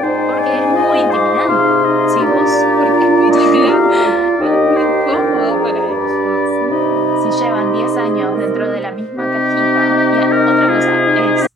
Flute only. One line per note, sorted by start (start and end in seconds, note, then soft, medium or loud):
0.04 1.14 G#5 medium
1.13 1.50 D6 medium
1.49 2.24 C6 medium
2.23 3.31 A#5 medium
3.32 3.69 D6 medium
3.68 4.14 A#5 medium
4.39 5.52 G5 medium
5.51 5.90 A#5 medium
5.89 6.69 B5 medium
6.69 7.53 B5 medium
7.52 8.34 C6 soft
9.19 11.47 D#5 medium